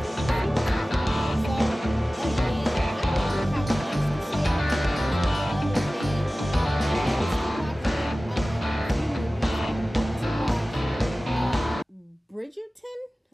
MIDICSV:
0, 0, Header, 1, 7, 480
1, 0, Start_track
1, 0, Tempo, 521286
1, 983, Time_signature, 4, 2, 24, 8
1, 5785, Tempo, 525855
1, 10844, End_track
2, 0, Start_track
2, 0, Title_t, "Transistor combo organ"
2, 0, Program_c, 0, 18
2, 0, Note_on_c, 0, 66, 79
2, 0, Note_on_c, 0, 69, 66
2, 0, Note_on_c, 0, 74, 82
2, 2870, Note_off_c, 0, 74, 0
2, 2871, Note_off_c, 0, 66, 0
2, 2875, Note_off_c, 0, 69, 0
2, 2934, Note_on_c, 0, 74, 82
2, 2935, Note_on_c, 0, 62, 80
2, 2945, Note_on_c, 0, 67, 69
2, 6722, Note_off_c, 0, 62, 0
2, 6722, Note_off_c, 0, 74, 0
2, 6727, Note_off_c, 0, 67, 0
2, 10844, End_track
3, 0, Start_track
3, 0, Title_t, "Overdriven electric guitar"
3, 0, Program_c, 1, 29
3, 164, Note_on_c, 1, 38, 66
3, 179, Note_on_c, 1, 45, 71
3, 266, Note_off_c, 1, 38, 0
3, 270, Note_on_c, 1, 47, 89
3, 273, Note_off_c, 1, 45, 0
3, 277, Note_on_c, 1, 54, 96
3, 380, Note_off_c, 1, 47, 0
3, 384, Note_off_c, 1, 54, 0
3, 398, Note_on_c, 1, 38, 64
3, 400, Note_on_c, 1, 45, 72
3, 583, Note_off_c, 1, 38, 0
3, 584, Note_off_c, 1, 45, 0
3, 611, Note_on_c, 1, 38, 85
3, 628, Note_on_c, 1, 45, 103
3, 723, Note_off_c, 1, 38, 0
3, 739, Note_off_c, 1, 45, 0
3, 839, Note_on_c, 1, 40, 102
3, 859, Note_on_c, 1, 47, 99
3, 964, Note_off_c, 1, 40, 0
3, 974, Note_off_c, 1, 47, 0
3, 975, Note_on_c, 1, 38, 100
3, 984, Note_on_c, 1, 45, 98
3, 993, Note_on_c, 1, 50, 106
3, 1207, Note_off_c, 1, 38, 0
3, 1213, Note_off_c, 1, 45, 0
3, 1218, Note_on_c, 1, 38, 68
3, 1220, Note_off_c, 1, 50, 0
3, 1224, Note_on_c, 1, 45, 84
3, 1321, Note_off_c, 1, 38, 0
3, 1329, Note_off_c, 1, 45, 0
3, 1332, Note_on_c, 1, 38, 61
3, 1340, Note_on_c, 1, 45, 79
3, 1444, Note_off_c, 1, 38, 0
3, 1455, Note_off_c, 1, 45, 0
3, 1455, Note_on_c, 1, 38, 76
3, 1466, Note_on_c, 1, 45, 81
3, 1579, Note_off_c, 1, 38, 0
3, 1584, Note_off_c, 1, 45, 0
3, 1692, Note_on_c, 1, 38, 65
3, 1705, Note_on_c, 1, 45, 76
3, 1889, Note_off_c, 1, 38, 0
3, 1895, Note_off_c, 1, 45, 0
3, 2054, Note_on_c, 1, 38, 64
3, 2060, Note_on_c, 1, 45, 75
3, 2178, Note_off_c, 1, 38, 0
3, 2180, Note_off_c, 1, 45, 0
3, 2182, Note_on_c, 1, 47, 98
3, 2183, Note_on_c, 1, 54, 99
3, 2283, Note_off_c, 1, 47, 0
3, 2285, Note_off_c, 1, 54, 0
3, 2287, Note_on_c, 1, 38, 71
3, 2289, Note_on_c, 1, 45, 77
3, 2486, Note_off_c, 1, 38, 0
3, 2487, Note_off_c, 1, 45, 0
3, 2535, Note_on_c, 1, 38, 82
3, 2549, Note_on_c, 1, 45, 98
3, 2651, Note_off_c, 1, 38, 0
3, 2658, Note_off_c, 1, 45, 0
3, 2791, Note_on_c, 1, 40, 87
3, 2802, Note_on_c, 1, 47, 108
3, 2899, Note_off_c, 1, 40, 0
3, 2904, Note_off_c, 1, 47, 0
3, 2921, Note_on_c, 1, 43, 99
3, 2925, Note_on_c, 1, 50, 94
3, 2935, Note_on_c, 1, 55, 104
3, 3144, Note_off_c, 1, 43, 0
3, 3146, Note_off_c, 1, 50, 0
3, 3151, Note_off_c, 1, 55, 0
3, 3157, Note_on_c, 1, 43, 75
3, 3158, Note_on_c, 1, 50, 75
3, 3266, Note_off_c, 1, 50, 0
3, 3269, Note_off_c, 1, 43, 0
3, 3277, Note_on_c, 1, 50, 77
3, 3283, Note_on_c, 1, 43, 67
3, 3385, Note_off_c, 1, 43, 0
3, 3385, Note_off_c, 1, 50, 0
3, 3396, Note_on_c, 1, 43, 69
3, 3396, Note_on_c, 1, 50, 75
3, 3495, Note_off_c, 1, 43, 0
3, 3509, Note_off_c, 1, 50, 0
3, 3613, Note_on_c, 1, 43, 59
3, 3620, Note_on_c, 1, 50, 75
3, 3809, Note_off_c, 1, 43, 0
3, 3813, Note_off_c, 1, 50, 0
3, 3986, Note_on_c, 1, 50, 74
3, 3990, Note_on_c, 1, 43, 67
3, 4090, Note_off_c, 1, 50, 0
3, 4093, Note_on_c, 1, 52, 97
3, 4106, Note_off_c, 1, 43, 0
3, 4111, Note_on_c, 1, 59, 106
3, 4211, Note_off_c, 1, 52, 0
3, 4217, Note_off_c, 1, 59, 0
3, 4221, Note_on_c, 1, 50, 89
3, 4221, Note_on_c, 1, 57, 94
3, 4230, Note_on_c, 1, 62, 113
3, 4454, Note_off_c, 1, 50, 0
3, 4454, Note_off_c, 1, 57, 0
3, 4459, Note_off_c, 1, 62, 0
3, 4479, Note_on_c, 1, 43, 75
3, 4486, Note_on_c, 1, 50, 92
3, 4574, Note_off_c, 1, 43, 0
3, 4578, Note_on_c, 1, 48, 91
3, 4582, Note_off_c, 1, 50, 0
3, 4585, Note_on_c, 1, 55, 94
3, 4693, Note_off_c, 1, 48, 0
3, 4697, Note_off_c, 1, 55, 0
3, 4710, Note_on_c, 1, 53, 97
3, 4717, Note_on_c, 1, 60, 110
3, 4819, Note_off_c, 1, 53, 0
3, 4823, Note_off_c, 1, 60, 0
3, 4828, Note_on_c, 1, 43, 98
3, 4849, Note_on_c, 1, 50, 101
3, 4849, Note_on_c, 1, 55, 105
3, 5059, Note_off_c, 1, 43, 0
3, 5061, Note_off_c, 1, 50, 0
3, 5069, Note_off_c, 1, 55, 0
3, 5072, Note_on_c, 1, 50, 80
3, 5074, Note_on_c, 1, 43, 64
3, 5163, Note_off_c, 1, 43, 0
3, 5167, Note_off_c, 1, 50, 0
3, 5174, Note_on_c, 1, 43, 74
3, 5178, Note_on_c, 1, 50, 67
3, 5273, Note_off_c, 1, 43, 0
3, 5281, Note_off_c, 1, 50, 0
3, 5284, Note_on_c, 1, 43, 71
3, 5292, Note_on_c, 1, 50, 77
3, 5408, Note_off_c, 1, 43, 0
3, 5418, Note_off_c, 1, 50, 0
3, 5529, Note_on_c, 1, 43, 72
3, 5539, Note_on_c, 1, 50, 70
3, 5730, Note_off_c, 1, 43, 0
3, 5735, Note_off_c, 1, 50, 0
3, 5886, Note_on_c, 1, 50, 74
3, 5889, Note_on_c, 1, 43, 64
3, 6008, Note_off_c, 1, 50, 0
3, 6011, Note_on_c, 1, 52, 88
3, 6016, Note_off_c, 1, 43, 0
3, 6022, Note_on_c, 1, 59, 92
3, 6118, Note_off_c, 1, 52, 0
3, 6121, Note_on_c, 1, 50, 97
3, 6130, Note_off_c, 1, 59, 0
3, 6134, Note_on_c, 1, 57, 87
3, 6142, Note_on_c, 1, 62, 104
3, 6365, Note_off_c, 1, 50, 0
3, 6366, Note_on_c, 1, 43, 83
3, 6371, Note_off_c, 1, 57, 0
3, 6374, Note_on_c, 1, 50, 90
3, 6375, Note_off_c, 1, 62, 0
3, 6480, Note_off_c, 1, 43, 0
3, 6484, Note_on_c, 1, 48, 95
3, 6491, Note_off_c, 1, 50, 0
3, 6500, Note_on_c, 1, 55, 99
3, 6606, Note_off_c, 1, 48, 0
3, 6614, Note_off_c, 1, 55, 0
3, 6623, Note_on_c, 1, 53, 93
3, 6629, Note_on_c, 1, 60, 96
3, 6722, Note_off_c, 1, 53, 0
3, 6725, Note_on_c, 1, 45, 80
3, 6726, Note_on_c, 1, 38, 81
3, 6736, Note_off_c, 1, 60, 0
3, 6740, Note_on_c, 1, 50, 76
3, 6949, Note_off_c, 1, 45, 0
3, 6951, Note_off_c, 1, 38, 0
3, 6960, Note_on_c, 1, 45, 75
3, 6962, Note_on_c, 1, 38, 69
3, 6966, Note_off_c, 1, 50, 0
3, 7187, Note_off_c, 1, 45, 0
3, 7188, Note_off_c, 1, 38, 0
3, 7210, Note_on_c, 1, 38, 77
3, 7216, Note_on_c, 1, 45, 87
3, 7221, Note_on_c, 1, 50, 101
3, 7442, Note_off_c, 1, 38, 0
3, 7442, Note_off_c, 1, 45, 0
3, 7447, Note_off_c, 1, 50, 0
3, 7452, Note_on_c, 1, 38, 59
3, 7453, Note_on_c, 1, 45, 75
3, 7673, Note_off_c, 1, 38, 0
3, 7674, Note_off_c, 1, 45, 0
3, 7682, Note_on_c, 1, 38, 66
3, 7688, Note_on_c, 1, 45, 81
3, 7902, Note_off_c, 1, 38, 0
3, 7911, Note_off_c, 1, 45, 0
3, 7913, Note_on_c, 1, 38, 90
3, 7927, Note_on_c, 1, 45, 87
3, 7932, Note_on_c, 1, 50, 90
3, 8153, Note_off_c, 1, 38, 0
3, 8155, Note_off_c, 1, 45, 0
3, 8163, Note_off_c, 1, 50, 0
3, 8166, Note_on_c, 1, 45, 82
3, 8174, Note_on_c, 1, 38, 77
3, 8391, Note_off_c, 1, 38, 0
3, 8391, Note_off_c, 1, 45, 0
3, 8402, Note_on_c, 1, 38, 66
3, 8411, Note_on_c, 1, 45, 72
3, 8629, Note_off_c, 1, 38, 0
3, 8633, Note_off_c, 1, 45, 0
3, 8653, Note_on_c, 1, 38, 81
3, 8666, Note_on_c, 1, 45, 87
3, 8671, Note_on_c, 1, 50, 88
3, 8877, Note_off_c, 1, 45, 0
3, 8879, Note_off_c, 1, 38, 0
3, 8888, Note_on_c, 1, 45, 75
3, 8890, Note_on_c, 1, 38, 65
3, 8893, Note_off_c, 1, 50, 0
3, 9112, Note_off_c, 1, 45, 0
3, 9113, Note_off_c, 1, 38, 0
3, 9141, Note_on_c, 1, 38, 66
3, 9145, Note_on_c, 1, 45, 82
3, 9359, Note_off_c, 1, 38, 0
3, 9361, Note_off_c, 1, 45, 0
3, 9383, Note_on_c, 1, 38, 86
3, 9389, Note_on_c, 1, 45, 88
3, 9392, Note_on_c, 1, 50, 100
3, 9602, Note_off_c, 1, 45, 0
3, 9604, Note_off_c, 1, 38, 0
3, 9613, Note_on_c, 1, 45, 77
3, 9614, Note_off_c, 1, 50, 0
3, 9615, Note_on_c, 1, 38, 73
3, 9835, Note_off_c, 1, 45, 0
3, 9836, Note_off_c, 1, 38, 0
3, 9849, Note_on_c, 1, 38, 81
3, 9851, Note_on_c, 1, 45, 87
3, 9856, Note_on_c, 1, 50, 86
3, 10078, Note_off_c, 1, 38, 0
3, 10084, Note_off_c, 1, 45, 0
3, 10086, Note_off_c, 1, 50, 0
3, 10089, Note_on_c, 1, 38, 74
3, 10095, Note_on_c, 1, 45, 76
3, 10314, Note_off_c, 1, 38, 0
3, 10317, Note_off_c, 1, 45, 0
3, 10331, Note_on_c, 1, 47, 80
3, 10334, Note_on_c, 1, 54, 81
3, 10342, Note_on_c, 1, 59, 88
3, 10558, Note_off_c, 1, 47, 0
3, 10562, Note_on_c, 1, 38, 77
3, 10566, Note_off_c, 1, 54, 0
3, 10570, Note_off_c, 1, 59, 0
3, 10573, Note_on_c, 1, 45, 86
3, 10574, Note_on_c, 1, 50, 94
3, 10800, Note_off_c, 1, 38, 0
3, 10806, Note_off_c, 1, 45, 0
3, 10806, Note_off_c, 1, 50, 0
3, 10815, Note_on_c, 1, 38, 71
3, 10844, Note_off_c, 1, 38, 0
3, 10844, End_track
4, 0, Start_track
4, 0, Title_t, "Fingered electric bass"
4, 0, Program_c, 2, 33
4, 161, Note_on_c, 2, 26, 76
4, 259, Note_off_c, 2, 26, 0
4, 265, Note_on_c, 2, 35, 98
4, 376, Note_off_c, 2, 35, 0
4, 400, Note_on_c, 2, 26, 82
4, 616, Note_off_c, 2, 26, 0
4, 634, Note_on_c, 2, 26, 97
4, 741, Note_off_c, 2, 26, 0
4, 861, Note_on_c, 2, 28, 103
4, 974, Note_off_c, 2, 28, 0
4, 982, Note_on_c, 2, 26, 105
4, 1202, Note_off_c, 2, 26, 0
4, 1207, Note_on_c, 2, 26, 78
4, 1326, Note_off_c, 2, 26, 0
4, 1330, Note_on_c, 2, 26, 80
4, 1445, Note_off_c, 2, 26, 0
4, 1450, Note_on_c, 2, 26, 81
4, 1568, Note_off_c, 2, 26, 0
4, 1701, Note_on_c, 2, 26, 92
4, 1925, Note_off_c, 2, 26, 0
4, 2063, Note_on_c, 2, 26, 86
4, 2174, Note_off_c, 2, 26, 0
4, 2192, Note_on_c, 2, 35, 102
4, 2284, Note_off_c, 2, 35, 0
4, 2289, Note_on_c, 2, 26, 85
4, 2518, Note_off_c, 2, 26, 0
4, 2548, Note_on_c, 2, 26, 96
4, 2657, Note_off_c, 2, 26, 0
4, 2794, Note_on_c, 2, 28, 93
4, 2900, Note_off_c, 2, 28, 0
4, 2913, Note_on_c, 2, 31, 101
4, 3131, Note_off_c, 2, 31, 0
4, 3146, Note_on_c, 2, 31, 74
4, 3256, Note_off_c, 2, 31, 0
4, 3266, Note_on_c, 2, 31, 82
4, 3375, Note_off_c, 2, 31, 0
4, 3384, Note_on_c, 2, 31, 76
4, 3495, Note_off_c, 2, 31, 0
4, 3633, Note_on_c, 2, 31, 86
4, 3851, Note_off_c, 2, 31, 0
4, 3990, Note_on_c, 2, 31, 77
4, 4098, Note_off_c, 2, 31, 0
4, 4105, Note_on_c, 2, 40, 109
4, 4216, Note_off_c, 2, 40, 0
4, 4234, Note_on_c, 2, 38, 100
4, 4452, Note_off_c, 2, 38, 0
4, 4465, Note_on_c, 2, 31, 96
4, 4576, Note_off_c, 2, 31, 0
4, 4597, Note_on_c, 2, 36, 98
4, 4702, Note_off_c, 2, 36, 0
4, 4715, Note_on_c, 2, 41, 97
4, 4811, Note_off_c, 2, 41, 0
4, 4816, Note_on_c, 2, 31, 100
4, 5043, Note_off_c, 2, 31, 0
4, 5073, Note_on_c, 2, 31, 73
4, 5178, Note_off_c, 2, 31, 0
4, 5184, Note_on_c, 2, 31, 71
4, 5296, Note_off_c, 2, 31, 0
4, 5308, Note_on_c, 2, 31, 76
4, 5418, Note_off_c, 2, 31, 0
4, 5555, Note_on_c, 2, 31, 92
4, 5774, Note_off_c, 2, 31, 0
4, 5909, Note_on_c, 2, 31, 83
4, 6008, Note_off_c, 2, 31, 0
4, 6014, Note_on_c, 2, 40, 97
4, 6130, Note_off_c, 2, 40, 0
4, 6145, Note_on_c, 2, 38, 93
4, 6367, Note_off_c, 2, 38, 0
4, 6388, Note_on_c, 2, 31, 92
4, 6490, Note_off_c, 2, 31, 0
4, 6495, Note_on_c, 2, 36, 90
4, 6610, Note_off_c, 2, 36, 0
4, 6614, Note_on_c, 2, 41, 95
4, 6723, Note_off_c, 2, 41, 0
4, 6728, Note_on_c, 2, 26, 91
4, 6896, Note_off_c, 2, 26, 0
4, 6982, Note_on_c, 2, 26, 69
4, 7145, Note_off_c, 2, 26, 0
4, 7221, Note_on_c, 2, 26, 82
4, 7548, Note_off_c, 2, 26, 0
4, 7685, Note_on_c, 2, 26, 95
4, 7854, Note_off_c, 2, 26, 0
4, 7917, Note_on_c, 2, 26, 85
4, 8089, Note_off_c, 2, 26, 0
4, 8162, Note_on_c, 2, 26, 88
4, 8333, Note_off_c, 2, 26, 0
4, 8407, Note_on_c, 2, 26, 81
4, 8576, Note_off_c, 2, 26, 0
4, 8657, Note_on_c, 2, 26, 95
4, 8823, Note_off_c, 2, 26, 0
4, 8876, Note_on_c, 2, 31, 76
4, 9049, Note_off_c, 2, 31, 0
4, 9141, Note_on_c, 2, 26, 80
4, 9306, Note_off_c, 2, 26, 0
4, 9380, Note_on_c, 2, 33, 91
4, 9545, Note_off_c, 2, 33, 0
4, 9613, Note_on_c, 2, 33, 92
4, 9781, Note_off_c, 2, 33, 0
4, 9855, Note_on_c, 2, 36, 88
4, 10022, Note_off_c, 2, 36, 0
4, 10087, Note_on_c, 2, 33, 80
4, 10257, Note_off_c, 2, 33, 0
4, 10352, Note_on_c, 2, 35, 88
4, 10513, Note_off_c, 2, 35, 0
4, 10576, Note_on_c, 2, 26, 95
4, 10743, Note_off_c, 2, 26, 0
4, 10844, End_track
5, 0, Start_track
5, 0, Title_t, "Muted fingered electric bass strokes"
5, 752, Note_on_c, 9, 29, 44
5, 844, Note_off_c, 9, 29, 0
5, 10844, End_track
6, 0, Start_track
6, 0, Title_t, "Muted overdriven electric guitar strokes"
6, 734, Note_on_c, 9, 29, 59
6, 826, Note_off_c, 9, 29, 0
6, 1591, Note_on_c, 9, 29, 66
6, 1683, Note_off_c, 9, 29, 0
6, 2663, Note_on_c, 9, 29, 62
6, 2755, Note_off_c, 9, 29, 0
6, 3506, Note_on_c, 9, 29, 62
6, 3598, Note_off_c, 9, 29, 0
6, 5419, Note_on_c, 9, 29, 59
6, 5511, Note_off_c, 9, 29, 0
6, 10844, End_track
7, 0, Start_track
7, 0, Title_t, "Drums"
7, 29, Note_on_c, 9, 46, 59
7, 121, Note_off_c, 9, 46, 0
7, 264, Note_on_c, 9, 36, 106
7, 356, Note_off_c, 9, 36, 0
7, 511, Note_on_c, 9, 46, 68
7, 520, Note_on_c, 9, 38, 118
7, 603, Note_off_c, 9, 46, 0
7, 612, Note_off_c, 9, 38, 0
7, 624, Note_on_c, 9, 36, 114
7, 717, Note_off_c, 9, 36, 0
7, 863, Note_on_c, 9, 36, 104
7, 955, Note_off_c, 9, 36, 0
7, 981, Note_on_c, 9, 46, 71
7, 983, Note_on_c, 9, 36, 107
7, 1073, Note_off_c, 9, 46, 0
7, 1075, Note_off_c, 9, 36, 0
7, 1467, Note_on_c, 9, 46, 70
7, 1476, Note_on_c, 9, 38, 119
7, 1559, Note_off_c, 9, 46, 0
7, 1568, Note_off_c, 9, 38, 0
7, 1962, Note_on_c, 9, 46, 67
7, 2054, Note_off_c, 9, 46, 0
7, 2192, Note_on_c, 9, 36, 109
7, 2284, Note_off_c, 9, 36, 0
7, 2441, Note_on_c, 9, 46, 67
7, 2450, Note_on_c, 9, 38, 125
7, 2533, Note_off_c, 9, 46, 0
7, 2542, Note_off_c, 9, 38, 0
7, 2552, Note_on_c, 9, 36, 108
7, 2644, Note_off_c, 9, 36, 0
7, 2793, Note_on_c, 9, 36, 111
7, 2885, Note_off_c, 9, 36, 0
7, 2911, Note_on_c, 9, 36, 100
7, 2922, Note_on_c, 9, 46, 62
7, 2929, Note_on_c, 9, 54, 28
7, 3003, Note_off_c, 9, 36, 0
7, 3014, Note_off_c, 9, 46, 0
7, 3021, Note_off_c, 9, 54, 0
7, 3037, Note_on_c, 9, 54, 79
7, 3129, Note_off_c, 9, 54, 0
7, 3150, Note_on_c, 9, 54, 28
7, 3242, Note_off_c, 9, 54, 0
7, 3378, Note_on_c, 9, 54, 95
7, 3399, Note_on_c, 9, 46, 64
7, 3408, Note_on_c, 9, 38, 124
7, 3470, Note_off_c, 9, 54, 0
7, 3491, Note_off_c, 9, 46, 0
7, 3500, Note_off_c, 9, 38, 0
7, 3505, Note_on_c, 9, 54, 29
7, 3597, Note_off_c, 9, 54, 0
7, 3615, Note_on_c, 9, 54, 83
7, 3707, Note_off_c, 9, 54, 0
7, 3742, Note_on_c, 9, 54, 34
7, 3834, Note_off_c, 9, 54, 0
7, 3880, Note_on_c, 9, 46, 58
7, 3969, Note_on_c, 9, 54, 31
7, 3972, Note_off_c, 9, 46, 0
7, 4061, Note_off_c, 9, 54, 0
7, 4097, Note_on_c, 9, 54, 78
7, 4104, Note_on_c, 9, 36, 115
7, 4189, Note_off_c, 9, 54, 0
7, 4196, Note_off_c, 9, 36, 0
7, 4325, Note_on_c, 9, 54, 104
7, 4338, Note_on_c, 9, 46, 62
7, 4348, Note_on_c, 9, 38, 119
7, 4417, Note_off_c, 9, 54, 0
7, 4431, Note_off_c, 9, 46, 0
7, 4440, Note_off_c, 9, 38, 0
7, 4461, Note_on_c, 9, 36, 107
7, 4553, Note_off_c, 9, 36, 0
7, 4568, Note_on_c, 9, 54, 78
7, 4660, Note_off_c, 9, 54, 0
7, 4683, Note_on_c, 9, 54, 30
7, 4775, Note_off_c, 9, 54, 0
7, 4794, Note_on_c, 9, 54, 25
7, 4820, Note_on_c, 9, 36, 114
7, 4821, Note_on_c, 9, 46, 68
7, 4886, Note_off_c, 9, 54, 0
7, 4912, Note_off_c, 9, 36, 0
7, 4913, Note_off_c, 9, 46, 0
7, 4924, Note_on_c, 9, 54, 75
7, 5016, Note_off_c, 9, 54, 0
7, 5189, Note_on_c, 9, 54, 28
7, 5281, Note_off_c, 9, 54, 0
7, 5297, Note_on_c, 9, 54, 104
7, 5299, Note_on_c, 9, 46, 63
7, 5308, Note_on_c, 9, 38, 121
7, 5389, Note_off_c, 9, 54, 0
7, 5391, Note_off_c, 9, 46, 0
7, 5400, Note_off_c, 9, 38, 0
7, 5549, Note_on_c, 9, 54, 77
7, 5641, Note_off_c, 9, 54, 0
7, 5671, Note_on_c, 9, 54, 30
7, 5764, Note_off_c, 9, 54, 0
7, 5778, Note_on_c, 9, 46, 64
7, 5870, Note_off_c, 9, 46, 0
7, 5909, Note_on_c, 9, 54, 29
7, 6000, Note_off_c, 9, 54, 0
7, 6017, Note_on_c, 9, 36, 113
7, 6028, Note_on_c, 9, 54, 67
7, 6108, Note_off_c, 9, 36, 0
7, 6119, Note_off_c, 9, 54, 0
7, 6158, Note_on_c, 9, 54, 26
7, 6249, Note_off_c, 9, 54, 0
7, 6260, Note_on_c, 9, 38, 72
7, 6265, Note_on_c, 9, 54, 92
7, 6351, Note_off_c, 9, 38, 0
7, 6357, Note_off_c, 9, 54, 0
7, 6384, Note_on_c, 9, 38, 71
7, 6475, Note_off_c, 9, 38, 0
7, 6503, Note_on_c, 9, 54, 66
7, 6510, Note_on_c, 9, 38, 96
7, 6594, Note_off_c, 9, 54, 0
7, 6602, Note_off_c, 9, 38, 0
7, 6614, Note_on_c, 9, 54, 25
7, 6627, Note_on_c, 9, 38, 92
7, 6706, Note_off_c, 9, 54, 0
7, 6718, Note_off_c, 9, 38, 0
7, 6725, Note_on_c, 9, 46, 54
7, 6734, Note_on_c, 9, 36, 114
7, 6734, Note_on_c, 9, 38, 109
7, 6816, Note_off_c, 9, 46, 0
7, 6825, Note_off_c, 9, 36, 0
7, 6825, Note_off_c, 9, 38, 0
7, 7214, Note_on_c, 9, 36, 104
7, 7219, Note_on_c, 9, 46, 50
7, 7228, Note_on_c, 9, 38, 112
7, 7305, Note_off_c, 9, 36, 0
7, 7310, Note_off_c, 9, 46, 0
7, 7319, Note_off_c, 9, 38, 0
7, 7685, Note_on_c, 9, 46, 47
7, 7691, Note_on_c, 9, 36, 105
7, 7694, Note_on_c, 9, 38, 106
7, 7776, Note_off_c, 9, 46, 0
7, 7782, Note_off_c, 9, 36, 0
7, 7785, Note_off_c, 9, 38, 0
7, 8165, Note_on_c, 9, 46, 47
7, 8171, Note_on_c, 9, 36, 109
7, 8174, Note_on_c, 9, 38, 106
7, 8257, Note_off_c, 9, 46, 0
7, 8262, Note_off_c, 9, 36, 0
7, 8266, Note_off_c, 9, 38, 0
7, 8650, Note_on_c, 9, 46, 54
7, 8653, Note_on_c, 9, 36, 108
7, 8659, Note_on_c, 9, 38, 101
7, 8741, Note_off_c, 9, 46, 0
7, 8744, Note_off_c, 9, 36, 0
7, 8750, Note_off_c, 9, 38, 0
7, 9131, Note_on_c, 9, 46, 56
7, 9132, Note_on_c, 9, 36, 102
7, 9140, Note_on_c, 9, 38, 108
7, 9222, Note_off_c, 9, 46, 0
7, 9224, Note_off_c, 9, 36, 0
7, 9231, Note_off_c, 9, 38, 0
7, 9615, Note_on_c, 9, 36, 100
7, 9621, Note_on_c, 9, 46, 55
7, 9630, Note_on_c, 9, 38, 107
7, 9707, Note_off_c, 9, 36, 0
7, 9712, Note_off_c, 9, 46, 0
7, 9721, Note_off_c, 9, 38, 0
7, 10094, Note_on_c, 9, 46, 59
7, 10096, Note_on_c, 9, 36, 107
7, 10103, Note_on_c, 9, 38, 108
7, 10186, Note_off_c, 9, 46, 0
7, 10187, Note_off_c, 9, 36, 0
7, 10195, Note_off_c, 9, 38, 0
7, 10575, Note_on_c, 9, 46, 55
7, 10577, Note_on_c, 9, 36, 111
7, 10585, Note_on_c, 9, 38, 112
7, 10667, Note_off_c, 9, 46, 0
7, 10668, Note_off_c, 9, 36, 0
7, 10676, Note_off_c, 9, 38, 0
7, 10844, End_track
0, 0, End_of_file